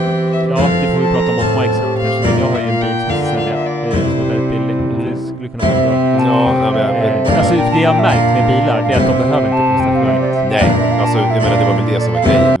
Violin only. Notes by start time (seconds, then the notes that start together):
Already playing: G5
0.33 E5
0.60 F5
1.01 A5
1.14 A#5
1.43 A5
1.98 F5
2.26 D5
2.54 E5
2.67 F5
2.81 G5
3.09 F5
3.25 G5
3.38 F5
3.53 E5
3.66 D5
3.94 C5
5.62 G4
6.45 G4
6.87 A4
7.28 A#4
8.13 A#4
8.95 G4
9.78 G4
10.61 A#4
11.43 A#4
11.84 A4
12.26 G4